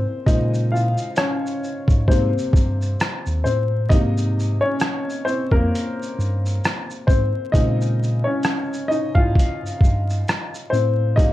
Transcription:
0.00 0.22 A#2 medium
0.00 0.23 G3 medium
0.00 0.28 A#3 medium
0.00 0.28 C4 medium
0.00 0.28 A#4 medium
0.00 0.27 C5 medium
0.26 0.95 A#2 loud
0.26 1.59 C#3 soft
0.26 1.59 G#3 soft
0.26 0.69 D#4 medium
0.26 1.59 C5 medium
0.26 0.69 D#5 medium
0.26 kick loud
0.26 closed hi-hat medium
0.26 shaker medium
0.54 shaker soft
0.72 1.15 F4 medium
0.72 1.18 F5 medium
0.76 shaker soft
0.97 shaker soft
1.16 2.05 C#4 medium
1.16 2.11 C#5 medium
1.16 cross-stick medium
1.16 closed hi-hat medium
1.16 shaker medium
1.46 shaker soft
1.64 shaker soft
1.88 2.06 G#2 medium
1.88 kick medium
1.88 shaker soft
2.08 2.32 G#2 medium
2.08 2.71 C3 medium
2.08 2.72 G3 soft
2.08 2.72 A#3 medium
2.08 3.41 C4 medium
2.08 3.40 C5 medium
2.08 kick medium
2.08 closed hi-hat medium
2.08 shaker medium
2.38 shaker soft
2.53 2.95 G2 medium
2.53 kick medium
2.53 shaker soft
2.82 shaker soft
3.00 cross-stick loud
3.00 closed hi-hat soft
3.00 shaker soft
3.26 3.43 D#2 medium
3.26 shaker soft
3.44 3.86 A2 medium
3.44 3.56 C4 medium
3.44 3.54 C5 medium
3.44 shaker soft
3.89 4.58 G#2 loud
3.89 4.53 C3 medium
3.89 4.54 G3 soft
3.89 4.54 A#3 medium
3.89 4.59 D#4 medium
3.89 4.64 D#5 medium
3.89 kick loud
3.89 closed hi-hat medium
3.89 shaker medium
4.17 shaker soft
4.40 shaker soft
4.61 5.23 C#4 medium
4.61 5.28 C#5 medium
4.80 cross-stick medium
4.80 closed hi-hat medium
4.80 shaker medium
5.10 shaker soft
5.25 5.51 C4 medium
5.25 5.50 C5 medium
5.25 shaker soft
5.52 5.69 F2 medium
5.52 7.05 A#3 medium
5.52 7.04 A#4 medium
5.52 kick medium
5.75 closed hi-hat medium
5.75 shaker medium
6.03 shaker soft
6.19 6.59 G2 medium
6.19 shaker soft
6.46 shaker medium
6.64 cross-stick loud
6.64 closed hi-hat soft
6.64 shaker soft
6.90 shaker soft
7.07 7.32 G#2 medium
7.07 7.51 C4 medium
7.07 7.50 C5 medium
7.07 kick medium
7.07 shaker soft
7.52 8.22 A#2 loud
7.52 8.17 C#3 medium
7.52 8.17 G#3 medium
7.52 8.17 C4 medium
7.52 8.22 D#4 medium
7.52 8.27 D#5 medium
7.52 kick loud
7.52 closed hi-hat medium
7.52 shaker medium
7.81 shaker medium
8.03 shaker soft
8.24 8.87 C#4 medium
8.24 8.91 C#5 medium
8.43 cross-stick medium
8.43 closed hi-hat medium
8.43 shaker medium
8.74 shaker soft
8.88 9.15 D#4 medium
8.88 9.16 D#5 medium
8.88 shaker soft
9.15 9.33 G#2 medium
9.15 10.68 F4 medium
9.15 10.67 F5 loud
9.15 kick medium
9.35 kick medium
9.35 closed hi-hat medium
9.35 shaker medium
9.63 9.70 G2 soft
9.63 shaker soft
9.81 10.22 G2 medium
9.81 kick medium
9.81 shaker soft
10.10 shaker medium
10.28 cross-stick loud
10.28 closed hi-hat soft
10.28 shaker soft
10.54 shaker soft
10.70 11.14 A2 medium
10.70 11.15 C4 medium
10.70 11.18 C5 medium
10.70 shaker soft
11.16 11.32 G#2 loud
11.16 11.32 A#2 soft
11.16 11.32 G3 medium
11.16 11.32 A#3 medium
11.16 11.32 D#4 medium
11.16 11.32 D#5 loud
11.16 kick loud
11.16 closed hi-hat medium
11.16 shaker medium

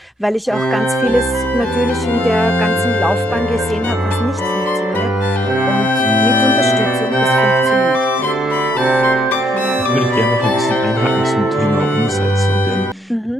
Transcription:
0.47 1.57 C4 soft
0.47 1.58 G4 soft
0.47 1.59 C5 soft
0.51 1.03 C3 soft
0.51 1.04 C3 medium
0.51 1.65 C5 medium
0.51 0.78 E5 medium
0.79 1.08 G5 medium
1.07 1.59 C2 soft
1.07 1.62 C2 medium
1.07 1.34 A5 medium
1.35 1.62 B5 medium
1.59 2.14 E2 medium
1.59 2.11 C4 soft
1.59 2.15 G4 soft
1.59 2.15 C5 soft
1.63 2.20 E2 medium
1.63 2.18 B4 medium
1.63 1.91 A5 medium
1.89 2.04 G5 medium
2.05 3.80 F5 medium
2.13 2.69 C4 soft
2.13 3.78 A4 soft
2.13 3.79 C5 soft
2.19 2.72 F2 medium
2.19 2.70 F2 soft
2.19 2.46 A4 medium
2.46 3.27 C5 medium
2.73 3.27 G2 medium
2.73 3.25 G2 medium
3.28 3.82 E2 medium
3.28 3.80 E2 medium
3.28 3.55 D5 medium
3.58 3.64 C5 medium
3.79 4.86 D4 medium
3.79 4.89 A4 medium
3.79 4.89 C5 soft
3.83 4.37 F#2 medium
3.83 4.35 F#2 medium
3.83 4.39 A4 medium
3.83 3.92 F#5 medium
4.11 4.19 A5 medium
4.38 4.89 F#3 medium
4.38 4.96 F#3 medium
4.38 4.95 D5 medium
4.38 4.66 B5 medium
4.67 4.75 C6 medium
4.88 5.44 D4 medium
4.88 5.42 G4 medium
4.88 5.46 F5 medium
4.93 5.44 G2 medium
4.93 5.47 G2 medium
4.93 5.47 B4 medium
4.93 5.03 B5 medium
5.21 5.37 A5 medium
5.36 7.11 G5 loud
5.43 7.05 C4 medium
5.43 7.06 G4 medium
5.43 7.07 E5 medium
5.47 5.98 C3 medium
5.47 6.01 C3 medium
5.47 6.00 C5 medium
6.01 6.53 A2 medium
6.01 6.56 A2 medium
6.01 6.29 E5 medium
6.30 6.59 D5 medium
6.56 7.07 B2 medium
6.56 7.11 B2 medium
6.56 6.87 E5 medium
6.86 7.11 D5 medium
7.07 7.66 C4 medium
7.07 8.17 G4 medium
7.07 8.17 E5 medium
7.11 7.62 C3 medium
7.11 7.66 C3 medium
7.11 7.92 C5 medium
7.11 7.39 G5 loud
7.38 7.68 B5 loud
7.66 8.20 C4 medium
7.66 8.18 C4 medium
7.66 7.96 C6 medium
7.95 8.22 D6 loud
8.18 8.70 A3 medium
8.18 8.71 F#4 medium
8.18 8.73 D5 medium
8.22 8.76 D3 medium
8.22 8.73 D3 medium
8.22 8.79 A4 medium
8.22 8.31 C6 loud
8.51 8.78 B5 loud
8.72 9.27 C3 medium
8.72 9.81 A3 medium
8.72 9.81 F#4 medium
8.72 9.82 D5 medium
8.77 9.30 C3 medium
8.77 9.33 C5 medium
8.77 9.03 A5 loud
9.04 9.12 C6 loud
9.31 9.82 C4 medium
9.31 9.86 C4 medium
9.31 10.98 D5 medium
9.31 9.39 D6 loud
9.58 9.87 E6 medium
9.83 10.37 B2 medium
9.83 10.40 B2 medium
9.83 10.38 G4 medium
9.83 10.38 D5 medium
9.83 10.12 D6 medium
10.13 10.40 B5 loud
10.38 10.93 C3 medium
10.38 10.96 C3 medium
10.38 10.91 E4 medium
10.38 10.93 C5 medium
10.43 10.72 A5 medium
10.70 10.98 G5 medium
10.92 11.48 C3 medium
10.92 11.45 A3 soft
10.92 11.50 E4 medium
10.92 11.48 C5 soft
10.96 11.52 C3 medium
10.96 12.10 A4 medium
10.96 11.23 F#5 medium
11.24 11.32 E5 medium
11.47 12.05 A3 medium
11.47 12.06 F#4 soft
11.47 12.07 C5 soft
11.51 12.06 D3 medium
11.51 12.09 D3 medium
11.51 11.82 D5 medium
11.80 12.10 F#5 medium
12.06 12.64 G2 medium
12.06 12.92 G4 soft
12.06 12.92 B4 soft
12.06 12.92 G5 medium
12.10 12.67 G2 medium
12.10 12.92 B4 medium
12.68 12.92 B2 medium

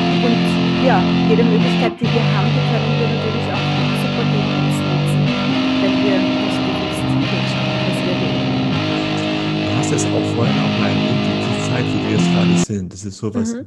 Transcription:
0.00 0.11 A3 medium
0.00 0.12 C4 medium
0.00 0.12 F4 medium
0.11 1.58 F3 medium
0.11 1.60 A3 medium
0.11 1.61 C4 loud
0.11 1.62 F4 loud
1.59 1.81 F3 medium
1.59 1.82 A3 medium
1.59 1.83 C4 medium
1.64 1.84 F4 medium
2.03 3.54 G2 medium
2.03 3.55 D3 medium
2.03 3.56 G3 medium
2.03 3.54 B3 medium
2.03 3.53 D4 medium
3.54 3.75 G2 medium
3.54 3.76 D3 medium
3.54 3.78 G3 medium
3.54 3.76 B3 medium
3.54 3.76 D4 medium
3.76 5.27 G2 medium
3.76 5.27 D3 medium
3.76 5.27 G3 loud
3.76 5.27 B3 loud
3.76 5.25 D4 medium
5.26 5.50 G2 medium
5.26 5.48 D3 medium
5.26 5.48 G3 medium
5.26 5.48 B3 medium
5.26 5.48 D4 medium
5.48 7.20 C3 medium
5.48 7.20 G3 medium
5.48 7.23 C4 loud
5.48 7.24 D#4 medium
7.21 8.71 C3 medium
7.21 8.71 G3 medium
7.21 8.74 C4 medium
7.21 8.74 D#4 loud
8.71 10.42 G#2 loud
8.71 10.43 D#3 loud
8.71 10.44 G#3 loud
8.71 10.45 C4 loud
8.71 10.44 D#4 loud
10.43 12.15 G#2 loud
10.43 12.15 D#3 loud
10.43 12.15 G#3 loud
10.43 12.19 C4 loud
10.43 12.16 D#4 loud
12.16 12.64 F3 loud
12.16 12.64 A3 medium
12.16 12.64 C4 loud
12.16 12.64 F4 loud

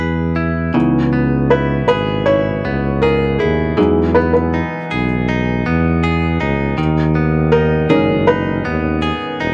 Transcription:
0.00 0.71 E2 medium
0.00 1.19 E3 medium
0.00 0.36 E4 soft
0.00 1.88 G#4 medium
0.00 1.50 B4 soft
0.36 1.12 E4 soft
0.74 1.90 C#2 medium
0.74 3.77 C#3 medium
0.74 1.84 E3 soft
0.74 1.84 B3 soft
0.74 1.85 D#4 soft
1.13 2.64 B3 soft
1.50 2.26 E4 soft
1.50 1.86 B4 medium
1.88 2.60 G#1 medium
1.88 3.02 G#4 medium
1.88 2.23 B4 medium
2.26 3.40 E4 soft
2.26 3.04 C#5 medium
2.65 3.37 C#2 medium
2.65 4.15 B3 soft
3.02 4.91 G#4 medium
3.02 3.37 A#4 medium
3.39 3.76 D#2 medium
3.39 4.53 E4 soft
3.39 3.75 G#4 medium
3.77 4.61 E2 loud
3.77 6.77 E3 medium
3.77 6.74 F#3 soft
3.77 6.74 G#3 soft
3.77 6.75 D#4 medium
3.77 4.16 G#4 medium
4.14 5.66 B3 soft
4.14 4.32 B4 medium
4.33 5.05 B4 medium
4.54 5.28 D#4 medium
4.91 5.63 B1 medium
4.91 6.03 G#4 medium
5.29 6.40 D#4 medium
5.66 6.37 E2 medium
5.66 7.15 B3 medium
6.04 7.89 G#4 medium
6.40 6.76 C#2 medium
6.40 7.52 D#4 medium
6.78 7.87 D#2 loud
6.78 9.54 D#3 medium
7.15 8.64 B3 medium
7.52 8.26 D#4 medium
7.52 7.88 A#4 medium
7.89 8.62 F#1 medium
7.89 9.54 D#3 medium
7.89 9.54 G#3 soft
7.89 9.54 C#4 medium
7.89 9.01 G#4 medium
7.89 8.29 A#4 medium
8.27 9.39 D#4 medium
8.27 9.54 B4 medium
8.65 9.11 D#2 medium
8.65 9.54 B3 medium
9.02 9.54 G#4 medium
9.40 9.54 E1 medium
9.40 9.54 D#4 medium

